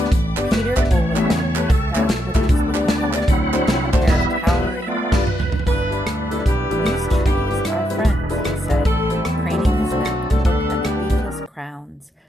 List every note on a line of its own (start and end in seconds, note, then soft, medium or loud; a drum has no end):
0.00 0.11 G3 soft
0.00 0.11 B3 soft
0.00 0.12 D4 soft
0.00 0.88 D5 medium
0.00 3.25 G5 medium
0.00 0.90 B5 medium
0.00 0.90 D6 medium
0.05 snare soft
0.12 0.33 A1 loud
0.12 kick loud
0.12 closed hi-hat medium
0.37 0.49 G1 medium
0.37 0.46 B3 medium
0.37 0.46 D4 medium
0.37 0.46 G4 medium
0.37 0.52 G4 medium
0.37 0.46 D5 medium
0.37 clap loud
0.37 closed hi-hat medium
0.51 0.73 F#1 medium
0.51 0.79 B4 medium
0.51 snare loud
0.51 closed hi-hat medium
0.76 0.89 G1 medium
0.76 0.86 B3 medium
0.76 0.86 D4 medium
0.76 0.86 G4 medium
0.76 0.84 D5 medium
0.76 0.86 E5 medium
0.76 kick medium
0.76 clap loud
0.76 closed hi-hat medium
0.84 snare soft
0.91 1.25 A1 loud
0.91 1.52 A2 medium
0.91 1.16 C#5 medium
0.91 2.48 E5 medium
0.91 2.48 A5 medium
0.91 2.48 C#6 medium
0.91 kick loud
0.91 closed hi-hat medium
1.16 1.39 G3 medium
1.16 1.25 A3 medium
1.16 1.40 B3 soft
1.16 1.40 C#4 medium
1.16 1.25 E4 medium
1.16 1.26 G4 medium
1.16 1.26 C#5 medium
1.16 1.31 E5 medium
1.16 clap medium
1.16 closed hi-hat medium
1.30 1.64 E2 loud
1.30 1.59 C#5 medium
1.30 snare loud
1.30 closed hi-hat loud
1.55 1.65 A3 medium
1.55 1.65 E4 medium
1.55 1.65 G4 medium
1.55 1.70 B4 medium
1.55 1.65 C#5 medium
1.55 clap loud
1.55 closed hi-hat medium
1.70 1.91 C#2 medium
1.70 2.71 A4 loud
1.70 kick loud
1.70 closed hi-hat medium
1.95 2.08 D2 loud
1.95 2.09 G3 medium
1.95 2.05 A3 medium
1.95 2.09 B3 soft
1.95 2.09 C#4 medium
1.95 2.05 E4 medium
1.95 2.05 G4 medium
1.95 2.05 C#5 medium
1.95 clap medium
1.95 closed hi-hat medium
2.09 2.31 B1 medium
2.09 snare loud
2.09 closed hi-hat medium
2.34 2.47 C#2 loud
2.34 2.44 A3 loud
2.34 2.44 E4 medium
2.34 2.44 G4 medium
2.34 2.44 A4 loud
2.34 kick medium
2.34 clap loud
2.34 closed hi-hat medium
2.42 snare soft
2.49 2.83 D2 loud
2.49 3.10 D3 medium
2.49 3.11 G3 medium
2.49 3.11 B3 soft
2.49 3.12 D4 medium
2.49 3.27 D5 medium
2.49 3.28 B5 medium
2.49 3.28 D6 medium
2.49 kick loud
2.49 closed hi-hat medium
2.74 2.83 B3 medium
2.74 2.84 D4 medium
2.74 2.84 G4 medium
2.74 2.84 D5 medium
2.74 clap loud
2.74 closed hi-hat medium
2.88 3.23 D2 medium
2.88 3.30 D5 medium
2.88 snare loud
2.88 closed hi-hat loud
3.13 3.23 B3 medium
3.13 3.23 D4 medium
3.13 3.23 G4 medium
3.13 3.24 D5 medium
3.13 clap loud
3.13 closed hi-hat medium
3.21 snare soft
3.28 3.62 D2 medium
3.28 3.89 D3 medium
3.28 3.90 F#3 medium
3.28 3.90 C4 medium
3.28 3.91 E4 medium
3.28 4.07 D5 medium
3.28 4.07 F#5 medium
3.28 3.90 F#5 loud
3.28 4.07 A5 medium
3.28 4.07 C6 medium
3.28 kick loud
3.28 closed hi-hat medium
3.53 3.62 A3 medium
3.53 3.63 D4 medium
3.53 3.63 F#4 medium
3.53 3.63 C5 medium
3.53 clap medium
3.53 closed hi-hat medium
3.67 3.89 C2 loud
3.67 snare loud
3.67 closed hi-hat medium
3.93 4.06 D2 loud
3.93 4.02 A3 loud
3.93 4.02 D4 medium
3.93 4.03 F#4 medium
3.93 4.03 C5 loud
3.93 kick medium
3.93 clap loud
3.93 closed hi-hat medium
4.00 snare soft
4.07 4.25 E1 loud
4.07 4.37 G3 medium
4.07 4.38 B3 medium
4.07 4.38 E4 medium
4.07 4.86 B4 medium
4.07 4.86 E5 medium
4.07 4.46 E5 loud
4.07 5.65 G5 medium
4.07 5.64 B5 medium
4.07 kick loud
4.07 snare loud
4.07 crash medium
4.47 4.64 E1 loud
4.47 4.64 G3 loud
4.47 4.64 B3 loud
4.47 4.64 E4 loud
4.47 4.64 B4 loud
4.47 4.80 B4 loud
4.47 kick loud
4.47 snare loud
4.82 4.87 E5 medium
4.82 5.65 F5 medium
4.87 5.16 A3 medium
4.87 5.17 B3 medium
4.87 5.17 F4 medium
4.87 5.66 D5 medium
4.87 5.24 D5 loud
5.12 5.22 G1 loud
5.12 5.22 G3 loud
5.12 5.22 D4 loud
5.12 5.22 F4 loud
5.12 5.22 B4 loud
5.12 kick loud
5.12 snare loud
5.12 crash medium
5.27 5.64 B4 medium
5.27 mid tom loud
5.40 floor tom medium
5.52 floor tom loud
5.59 floor tom medium
5.66 6.00 G1 loud
5.66 6.28 G2 medium
5.66 7.22 G3 medium
5.66 7.23 D4 medium
5.66 6.42 D4 medium
5.66 7.23 E4 soft
5.66 6.42 E4 medium
5.66 7.22 B4 medium
5.66 6.04 B4 medium
5.66 kick loud
5.66 closed hi-hat medium
5.91 6.01 G3 medium
5.91 6.01 D4 medium
5.91 6.01 E4 medium
5.91 6.01 B4 medium
5.91 closed hi-hat soft
6.06 6.40 D2 medium
6.06 cross-stick loud
6.06 closed hi-hat medium
6.31 6.36 G3 medium
6.31 6.36 D4 medium
6.31 6.36 E4 medium
6.31 6.45 A4 medium
6.31 6.36 D5 medium
6.31 closed hi-hat medium
6.38 6.49 G3 medium
6.38 6.49 D4 medium
6.38 6.49 E4 medium
6.38 6.50 B4 medium
6.38 cross-stick soft
6.46 6.67 B1 medium
6.46 7.22 B3 medium
6.46 7.22 E4 medium
6.46 7.11 G4 medium
6.46 kick medium
6.46 closed hi-hat medium
6.71 6.84 A1 medium
6.71 6.76 G3 medium
6.71 6.76 D4 medium
6.71 6.76 E4 medium
6.71 6.76 G4 medium
6.71 closed hi-hat medium
6.79 6.89 G3 medium
6.79 6.90 D4 soft
6.79 6.90 E4 medium
6.79 6.90 B4 medium
6.86 7.07 E1 medium
6.86 cross-stick loud
6.86 closed hi-hat medium
7.10 7.24 F#1 medium
7.10 7.20 G3 medium
7.10 7.20 D4 medium
7.10 7.21 E4 medium
7.10 7.26 F#4 medium
7.10 7.21 B4 medium
7.10 kick medium
7.10 closed hi-hat medium
7.19 cross-stick soft
7.25 7.60 G1 loud
7.25 7.87 G2 medium
7.25 8.04 C3 soft
7.25 8.04 G3 soft
7.25 7.66 B3 medium
7.25 7.32 D#4 soft
7.25 7.65 E4 medium
7.25 7.66 G4 medium
7.25 8.04 B4 medium
7.25 kick medium
7.25 closed hi-hat medium
7.31 8.04 E4 soft
7.50 7.60 G3 medium
7.50 7.60 C4 soft
7.50 7.60 E4 medium
7.50 7.60 B4 medium
7.50 closed hi-hat soft
7.65 7.99 G2 medium
7.65 8.03 B3 soft
7.65 8.03 C4 soft
7.65 8.03 E4 medium
7.65 cross-stick medium
7.65 closed hi-hat medium
7.90 7.95 G3 medium
7.90 7.95 C4 medium
7.90 7.96 E4 medium
7.90 7.96 B4 medium
7.90 closed hi-hat medium
7.97 8.05 G3 medium
7.97 8.05 C4 medium
7.97 8.05 E4 soft
7.97 8.05 G4 medium
7.97 cross-stick soft
8.04 8.39 E1 medium
8.04 8.66 E3 medium
8.04 8.84 G#3 medium
8.04 8.84 D4 medium
8.04 8.84 E4 medium
8.04 8.12 A#4 medium
8.04 kick loud
8.04 closed hi-hat medium
8.10 8.86 B4 medium
8.30 8.35 G#3 medium
8.30 8.35 D4 medium
8.30 8.36 E4 medium
8.30 8.36 B4 medium
8.30 closed hi-hat medium
8.37 8.49 G#3 medium
8.37 8.49 D4 medium
8.37 8.49 E4 medium
8.37 8.49 B4 medium
8.44 8.67 F#1 medium
8.44 cross-stick loud
8.44 closed hi-hat medium
8.70 8.83 G#1 medium
8.70 8.79 G#3 medium
8.70 8.80 D4 medium
8.70 8.80 E4 medium
8.70 8.80 D5 medium
8.70 kick medium
8.70 closed hi-hat medium
8.85 9.19 A1 loud
8.85 9.47 A2 medium
8.85 9.64 G3 medium
8.85 9.64 C4 medium
8.85 9.62 C4 medium
8.85 9.63 E4 medium
8.85 9.62 E4 medium
8.85 9.63 A4 medium
8.85 9.23 A4 medium
8.85 kick loud
8.85 closed hi-hat medium
9.10 9.20 A3 medium
9.10 9.20 E4 medium
9.10 9.20 G4 medium
9.10 9.20 C5 medium
9.10 closed hi-hat medium
9.25 9.60 E2 medium
9.25 cross-stick loud
9.25 closed hi-hat medium
9.50 9.55 A3 medium
9.50 9.55 E4 medium
9.50 9.55 G4 medium
9.50 9.64 G4 medium
9.50 9.55 D5 medium
9.50 closed hi-hat medium
9.57 9.65 A3 medium
9.57 9.65 E4 soft
9.57 9.65 G4 medium
9.57 9.65 C5 medium
9.57 cross-stick soft
9.65 9.87 D2 medium
9.65 10.26 D3 medium
9.65 10.43 F#3 medium
9.65 10.41 A3 medium
9.65 10.43 C4 medium
9.65 10.41 C4 medium
9.65 10.43 D4 medium
9.65 10.31 F#4 medium
9.65 10.43 A4 medium
9.65 kick medium
9.65 closed hi-hat medium
9.90 10.03 C2 medium
9.90 9.96 A3 medium
9.90 9.95 D4 medium
9.90 9.96 F#4 medium
9.90 9.96 C5 medium
9.90 closed hi-hat medium
9.98 10.09 A3 medium
9.98 10.09 D4 medium
9.98 10.09 F#4 soft
9.98 10.09 A4 medium
10.05 10.27 B1 medium
10.05 cross-stick medium
10.05 closed hi-hat medium
10.30 10.43 C2 medium
10.30 10.40 A3 medium
10.30 10.40 D4 medium
10.30 10.40 F#4 medium
10.30 10.44 A4 medium
10.30 10.40 A4 medium
10.30 kick medium
10.30 closed hi-hat medium
10.38 cross-stick soft
10.45 10.79 D2 medium
10.45 11.07 D3 medium
10.45 11.23 G3 medium
10.45 11.23 B3 soft
10.45 11.23 D4 soft
10.45 10.84 D4 medium
10.45 10.82 A4 medium
10.45 11.23 B4 medium
10.45 kick loud
10.45 closed hi-hat medium
10.70 10.80 B3 medium
10.70 10.80 D4 soft
10.70 10.80 G4 medium
10.70 10.80 D5 medium
10.70 closed hi-hat medium
10.85 11.19 D2 medium
10.85 11.22 B3 soft
10.85 11.22 D4 soft
10.85 11.25 G4 medium
10.85 cross-stick medium
10.85 closed hi-hat medium
11.10 11.15 B3 medium
11.10 11.15 D4 medium
11.10 11.15 G4 medium
11.10 11.15 D5 medium
11.10 kick medium
11.10 closed hi-hat medium
11.17 11.25 B3 medium
11.17 11.25 D4 soft
11.17 11.25 G4 medium
11.17 11.25 D5 medium
11.17 cross-stick soft
11.25 11.46 D#3 medium
11.25 11.46 G3 medium
11.25 11.46 C#4 soft
11.25 11.46 D#4 medium
11.25 11.46 A#4 medium